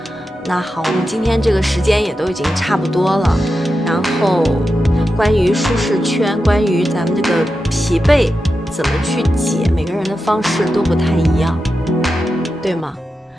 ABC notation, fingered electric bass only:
X:1
M:4/4
L:1/8
Q:"Swing 16ths" 1/4=75
K:Alyd
V:1 name="Fingered electric bass" clef=bass
z3 C,,2 z F,, z | A,,, z2 A,,,2 E,,, A,,, z | z3 A,,,2 z C,, z | E,, z2 E,,2 B,,, E,, z |]